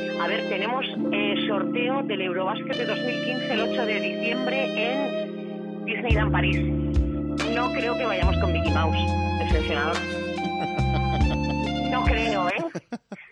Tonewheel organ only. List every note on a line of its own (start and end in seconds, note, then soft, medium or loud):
0.00 0.97 F3 medium
0.00 0.97 G#3 medium
0.00 0.97 D#4 medium
0.00 0.97 G4 medium
0.99 3.52 D3 medium
0.99 3.52 F3 medium
0.99 3.52 C4 medium
0.99 3.52 E5 medium
3.56 6.08 F3 medium
3.56 6.08 G#3 medium
3.56 6.08 D#4 medium
3.56 6.08 G4 medium
6.10 8.63 D3 medium
6.10 8.63 C4 medium
6.10 8.63 D4 medium
6.10 8.63 E5 medium
8.66 11.18 F3 medium
8.66 11.18 D#4 medium
8.66 11.19 F4 medium
8.66 11.18 C5 medium
11.20 12.51 D3 medium
11.20 12.51 F3 medium
11.20 12.51 C4 medium
11.20 12.51 D4 medium